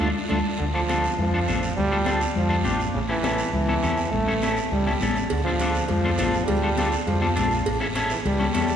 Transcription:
0.00 fretless electric bass D2, clean electric guitar D4 F4 A4, low conga
0.29 fretless electric bass D2, transistor combo organ A3 D4 F4, clean electric guitar D4 F4 A4, low conga, long guiro
0.58 fretless electric bass D2, trombone D3, long guiro
0.74 trombone F3, clean electric guitar D4 F4 A4
0.89 clean electric guitar D4 F4 A4, high conga, short guiro
1.04 short guiro
1.18 fretless electric bass F2, trombone F3, high conga, low conga, long guiro
1.34 clean electric guitar D4 F4 A4
1.48 fretless electric bass A1, clean electric guitar D4 F4 A4, high conga, short guiro
1.63 short guiro
1.77 fretless electric bass D2, trombone G3, high conga, low conga, long guiro
1.91 clean electric guitar D4 F4 A4
2.06 clean electric guitar D4 F4 A4, high conga, short guiro
2.21 short guiro
2.35 fretless electric bass F2, trombone F3, high conga, low conga, long guiro
2.49 clean electric guitar D4 F4 A4
2.64 fretless electric bass A1, clean electric guitar D4 F4 G4, high conga, short guiro
2.80 short guiro
2.94 fretless electric bass A1, trombone C#3, high conga, long guiro
3.09 trombone E3, clean electric guitar C#4 E4 A4, high conga
3.23 clean electric guitar C#4 E4 A4, high conga, short guiro
3.38 short guiro
3.53 fretless electric bass C#2, trombone E3, high conga, low conga, long guiro
3.68 clean electric guitar C#4 E4 A4, high conga
3.83 fretless electric bass E2, clean electric guitar C#4 E4 A4, high conga, short guiro
3.97 short guiro
4.11 fretless electric bass A1, trombone A3, high conga, low conga, long guiro
4.27 clean electric guitar C#4 E4 A4
4.42 clean electric guitar C#4 E4 A4, high conga, short guiro
4.56 short guiro
4.71 fretless electric bass C#2, trombone G3, high conga, low conga, long guiro
4.86 clean electric guitar C#4 E4 A4, high conga
5.01 fretless electric bass A1, clean electric guitar C#4 E4 A4, high conga, low conga, short guiro
5.16 short guiro
5.30 fretless electric bass D2, trombone D3, cowbell, high conga, long guiro
5.44 trombone F3, clean electric guitar D4 F4 A4, high conga
5.59 clean electric guitar D4 F4 A4, cowbell, high conga, short guiro
5.75 short guiro
5.87 fretless electric bass F2, trombone F3, cowbell, high conga, low conga, long guiro
6.04 clean electric guitar D4 F4 A4, high conga
6.18 fretless electric bass A1, clean electric guitar D4 F4 A4, cowbell, high conga, low timbale, short guiro
6.33 short guiro
6.44 fretless electric bass D2, trombone G3, cowbell, long guiro
6.49 high conga, low conga
6.63 clean electric guitar D4 F4 A4
6.77 clean electric guitar D4 F4 A4, cowbell, high conga, short guiro
6.92 short guiro
7.06 fretless electric bass F2, trombone F3, cowbell, high conga, low conga, long guiro
7.21 clean electric guitar D4 F4 A4, high conga
7.36 fretless electric bass A#1, clean electric guitar D4 F4 A4, cowbell, high conga, low conga, short guiro
7.51 short guiro
7.65 fretless electric bass A1, cowbell, high conga, long guiro
7.80 clean electric guitar C#4 E4 A4, high conga
7.95 clean electric guitar C#4 E4 A4, cowbell, high conga, short guiro
8.10 trombone E3, short guiro
8.24 fretless electric bass C#2, trombone G3, cowbell, high conga, low conga, long guiro
8.39 clean electric guitar C#4 E4 A4, high conga
8.53 fretless electric bass E2, trombone G3, clean electric guitar C#4 E4 A4, cowbell, high conga, short guiro
8.68 short guiro

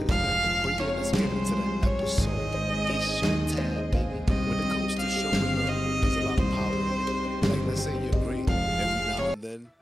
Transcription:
Already playing: upright piano G2 G3 D#4 G4 D#5 A#5
0.09 fingered electric bass F1, steel-string acoustic guitar F2 C3 F3 G#3 F4 G4, upright piano F3, violin F5, kick, ride
0.27 upright piano G#4
0.43 steel-string acoustic guitar F3 G#3 F4 G4, upright piano F3, ride
0.60 steel-string acoustic guitar F3 G#3 F4 G4, upright piano G#4
0.78 upright piano C3, violin C#5, ride
0.95 steel-string acoustic guitar F3 G#3 F4 G4, upright piano G#4
1.13 fingered electric bass C2, steel-string acoustic guitar F2 C3 F3 G#3 F4 G4, upright piano G#3, violin C5, snare, ride
1.32 upright piano G#4
1.47 steel-string acoustic guitar F3 G#3 F4 G4, upright piano F3, ride
1.65 steel-string acoustic guitar F3 G#3 F4 G4, upright piano G#4
1.83 violin C#5, kick, ride
2.00 steel-string acoustic guitar F3 G#3 F4 G4, upright piano G#4
2.18 fingered electric bass G#1, steel-string acoustic guitar G#2 D#3 G#3 C4 D#4 G#4, upright piano G#3, violin D#5, kick, ride
2.37 upright piano G#4
2.52 steel-string acoustic guitar G#3 C4 D#4 G#4, upright piano C5, ride
2.70 steel-string acoustic guitar G#3 C4 D#4 G#4, upright piano G#4
2.87 upright piano C5, ride
3.05 steel-string acoustic guitar G#3 C4 D#4 G#4, upright piano G#4
3.22 fingered electric bass D#2, steel-string acoustic guitar G#2 D#3 G#3 C4 D#4 G#4, upright piano D#4, snare, ride
3.41 upright piano G#4
3.57 steel-string acoustic guitar G#3 C4 D#4 G#4, upright piano C5, ride
3.75 steel-string acoustic guitar G#3 C4 D#4 G#4, upright piano G#4 D#5
3.92 upright piano C5 F5, kick, ride
4.09 steel-string acoustic guitar G#3 C4 D#4 G#4, upright piano G#4
4.27 fingered electric bass C2, steel-string acoustic guitar C3 D#3 C4 D#4 G4, upright piano C4, violin D#5, kick, ride
4.47 upright piano G4
4.62 steel-string acoustic guitar D#3 C4 D#4 G4, upright piano C4, ride
4.79 steel-string acoustic guitar C4 D#4 G4, upright piano G4
4.96 upright piano C4, violin F5, ride
5.14 steel-string acoustic guitar C4 D#4 G4, upright piano G4
5.32 fingered electric bass G1, steel-string acoustic guitar C3 D#3 C4 D#4 G4, upright piano C4, snare, ride
5.51 upright piano G4
5.67 steel-string acoustic guitar D#3 C4 D#4 G4, upright piano C4, violin D#5, ride
5.84 steel-string acoustic guitar C4 D#4 G4, upright piano G4
6.03 upright piano C4, kick, ride
6.19 steel-string acoustic guitar C4 D#4 G4, upright piano G4
6.37 fingered electric bass C2, steel-string acoustic guitar C3 D#3 C4 D#4 G4, upright piano G3, violin C5, kick, ride
6.56 upright piano C4
6.71 steel-string acoustic guitar D#3 C4 D#4 G4, upright piano G4, ride
6.89 upright piano C4, steel-string acoustic guitar C4 D#4 G4
7.07 upright piano G4, ride
7.24 upright piano C4, steel-string acoustic guitar C4 D#4 G4
7.41 fingered electric bass G1, steel-string acoustic guitar C3 D#3 C4 D#4 G4, upright piano G4, snare, ride
7.61 upright piano C4
7.77 steel-string acoustic guitar D#3 C4 D#4 G4, upright piano G4 G5, ride
7.94 upright piano C4, steel-string acoustic guitar C4 D#4 G4
8.13 upright piano G4 D#5, kick, ride
8.29 upright piano C4, steel-string acoustic guitar C4 D#4 G4
8.46 fingered electric bass F1, steel-string acoustic guitar F2 C3 F3 G#3 F4 G4, upright piano F3, violin F5, kick, ride
8.65 upright piano G#4
8.82 steel-string acoustic guitar F3 G#3 F4 G4, upright piano F3, ride
8.99 steel-string acoustic guitar F3 G#3 F4 G4, upright piano G#4
9.17 upright piano C3, violin C#5, ride

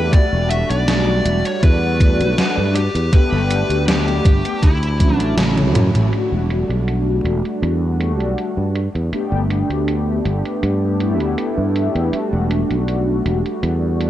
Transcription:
Already playing: analog polysynth A3 B3 D4 E4, lead electric guitar B4
0.12 analog polysynth G3 A3 D4 F#4, lead electric guitar D5, muted fretless electric bass stroke, kick, closed hi-hat
0.33 fretless electric bass E1
0.50 lead electric guitar E5, closed hi-hat
0.70 fretless electric bass B1, lead electric guitar D5, closed hi-hat
0.88 snare, closed hi-hat
1.25 fretless electric bass E1, closed hi-hat
1.45 lead electric guitar C#5, closed hi-hat
1.63 fretless electric bass E2, lead electric guitar B4, kick, closed hi-hat
2.00 analog polysynth G3 A3 D4 F#4, kick, closed hi-hat
2.20 fretless electric bass B1, closed hi-hat
2.38 snare, closed hi-hat
2.57 fretless electric bass G2
2.75 lead electric guitar G4, closed hi-hat
2.95 fretless electric bass E2, closed hi-hat
3.12 analog polysynth A3 B3 D4 G4, lead electric guitar B4, muted fretless electric bass stroke, kick, closed hi-hat
3.32 fretless electric bass G1, snare
3.51 closed hi-hat
3.69 fretless electric bass D2, closed hi-hat
3.88 lead electric guitar G4, snare, closed hi-hat
4.08 closed hi-hat
4.25 fretless electric bass G1, kick, closed hi-hat
4.45 closed hi-hat
4.63 fretless electric bass D2, lead electric guitar E4, kick, closed hi-hat
4.83 closed hi-hat
4.99 analog polysynth F#3 A3 C#4 E4, kick, closed hi-hat, high tom
5.15 lead electric guitar D4
5.20 fretless electric bass A1, closed hi-hat
5.37 fretless electric bass A1, snare, closed hi-hat, mid tom
5.58 closed hi-hat, mid tom
5.75 fretless electric bass F#2, closed hi-hat, mid tom
5.95 fretless electric bass A1, closed hi-hat, mid tom
6.11 analog polysynth G3 A3 D4 F#4, closed hi-hat
6.32 fretless electric bass E1
6.50 closed hi-hat
6.69 fretless electric bass B1, closed hi-hat
6.88 closed hi-hat
7.24 fretless electric bass E1, closed hi-hat
7.45 closed hi-hat
7.62 fretless electric bass E2, closed hi-hat
8.00 analog polysynth G3 A3 D4 F#4, closed hi-hat
8.20 fretless electric bass B1, closed hi-hat
8.38 closed hi-hat
8.57 fretless electric bass G2
8.75 closed hi-hat
8.95 fretless electric bass E2, closed hi-hat
9.12 analog polysynth A3 B3 D4 G4, muted fretless electric bass stroke, closed hi-hat
9.32 fretless electric bass G1
9.50 closed hi-hat
9.69 fretless electric bass D2, closed hi-hat
9.88 closed hi-hat
10.25 fretless electric bass G1, closed hi-hat
10.45 closed hi-hat
10.63 fretless electric bass G2, closed hi-hat
10.99 analog polysynth A3 B3 D4 E4, closed hi-hat
11.20 fretless electric bass D2, closed hi-hat
11.38 closed hi-hat
11.58 fretless electric bass G2
11.76 closed hi-hat
11.95 fretless electric bass E2, closed hi-hat
12.11 analog polysynth G3 A3 D4 F#4, muted fretless electric bass stroke, closed hi-hat
12.33 fretless electric bass E1
12.51 closed hi-hat
12.70 fretless electric bass B1, closed hi-hat
12.88 closed hi-hat
13.26 fretless electric bass E1, closed hi-hat
13.46 closed hi-hat
13.63 fretless electric bass E2, closed hi-hat
14.00 analog polysynth G3 A3 D4 F#4, closed hi-hat

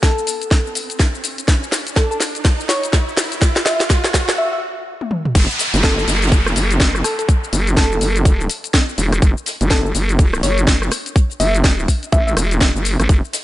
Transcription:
Already playing: riser
0.03 soft synth lead A4, kick, snare, closed hi-hat, shaker
0.18 shaker
0.26 closed hi-hat, open hi-hat, shaker
0.42 closed hi-hat, shaker
0.51 kick, snare, closed hi-hat, shaker
0.66 closed hi-hat, shaker
0.75 closed hi-hat, open hi-hat, shaker
0.90 closed hi-hat, shaker
0.99 kick, snare, closed hi-hat, shaker
1.15 shaker
1.24 closed hi-hat, open hi-hat, shaker
1.38 closed hi-hat, shaker
1.48 kick, snare, closed hi-hat, shaker
1.63 shaker
1.72 snare, closed hi-hat, open hi-hat, shaker
1.87 closed hi-hat, shaker
1.96 soft synth lead A4, kick, snare, closed hi-hat, shaker
2.11 soft synth lead A4, shaker
2.20 snare, closed hi-hat, open hi-hat, shaker
2.35 closed hi-hat, shaker
2.44 kick, snare, closed hi-hat, open hi-hat, shaker
2.60 shaker
2.69 soft synth lead C#5, snare, closed hi-hat, open hi-hat, shaker
2.83 closed hi-hat, shaker
2.93 kick, snare, closed hi-hat, shaker
3.08 shaker
3.16 snare, closed hi-hat, open hi-hat, shaker
3.32 closed hi-hat, shaker
3.41 kick, snare, closed hi-hat, shaker
3.56 snare, closed hi-hat, shaker
3.66 soft synth lead E5, snare, closed hi-hat, open hi-hat, shaker
3.80 snare, closed hi-hat, shaker
3.90 kick, snare, closed hi-hat, shaker
4.04 snare, shaker
4.14 kick, snare, closed hi-hat, open hi-hat, shaker
4.29 snare, closed hi-hat, shaker
4.38 soft synth lead E5
4.53 soft synth lead E5
5.01 high tom
5.11 mid tom
5.25 mid tom
5.35 wobble bass F#1, kick, closed hi-hat, crash, downlifter, shaker
5.50 shaker
5.59 snare, closed hi-hat, open hi-hat, shaker
5.74 wobble bass F#1, closed hi-hat, shaker
5.83 soft synth lead A4, kick, snare, closed hi-hat, shaker
5.98 soft synth lead A4, shaker
6.07 wobble bass F#1, snare, closed hi-hat, open hi-hat, shaker
6.14 snare, closed hi-hat
6.22 snare, closed hi-hat, shaker
6.27 snare, closed hi-hat
6.31 kick, closed hi-hat, open hi-hat, shaker
6.46 cross-stick, shaker
6.56 wobble bass F#1, closed hi-hat, open hi-hat, shaker
6.71 closed hi-hat, shaker
6.80 kick, snare, closed hi-hat, shaker
6.95 cross-stick, shaker
7.04 soft synth lead A4, cross-stick, closed hi-hat, open hi-hat, shaker
7.19 soft synth lead A4, closed hi-hat, shaker
7.28 kick, closed hi-hat, shaker
7.44 closed hi-hat, shaker
7.53 wobble bass F#1, closed hi-hat, open hi-hat, shaker
7.67 closed hi-hat, shaker
7.77 soft synth lead A4, kick, snare, closed hi-hat, shaker
7.92 shaker
8.01 wobble bass F#1, closed hi-hat, open hi-hat, shaker
8.16 closed hi-hat, shaker
8.25 kick, closed hi-hat, shaker
8.40 closed hi-hat, shaker
8.49 closed hi-hat, open hi-hat, shaker
8.64 closed hi-hat, shaker
8.74 kick, snare, closed hi-hat, shaker
8.89 shaker
8.98 wobble bass E1, closed hi-hat, open hi-hat, shaker
9.12 cross-stick, closed hi-hat, shaker
9.22 wobble bass F#1, kick, closed hi-hat, shaker
9.37 shaker
9.46 snare, closed hi-hat, open hi-hat, shaker
9.61 wobble bass F#1, closed hi-hat, shaker
9.70 soft synth lead A4, kick, snare, closed hi-hat, shaker
9.85 soft synth lead A4, shaker
9.95 wobble bass F#1, closed hi-hat, open hi-hat, shaker
10.09 closed hi-hat, shaker
10.18 kick, closed hi-hat, open hi-hat, shaker
10.33 cross-stick, shaker
10.43 wobble bass F#1, soft synth lead C#5, closed hi-hat, open hi-hat, shaker
10.58 closed hi-hat, shaker
10.67 kick, snare, closed hi-hat, shaker
10.82 cross-stick, shaker
10.90 cross-stick, closed hi-hat, open hi-hat, shaker
11.06 closed hi-hat, shaker
11.16 kick, closed hi-hat, shaker
11.29 closed hi-hat, shaker
11.40 wobble bass F#1, soft synth lead E5, closed hi-hat, open hi-hat, shaker
11.55 closed hi-hat, shaker
11.64 kick, snare, closed hi-hat, shaker
11.79 shaker
11.88 kick, closed hi-hat, open hi-hat, shaker
12.03 closed hi-hat, shaker
12.12 wobble bass A1, soft synth lead E5, kick, closed hi-hat, shaker
12.27 soft synth lead E5, closed hi-hat, shaker
12.37 wobble bass E1, cross-stick, closed hi-hat, open hi-hat, shaker
12.51 closed hi-hat, shaker
12.61 kick, snare, closed hi-hat, shaker
12.75 wobble bass F#1, shaker
12.85 closed hi-hat, open hi-hat, shaker
13.00 wobble bass G#1, cross-stick, closed hi-hat, shaker
13.09 wobble bass F#1, kick, closed hi-hat, ride, shaker
13.25 shaker
13.33 snare, closed hi-hat, open hi-hat, ride, shaker

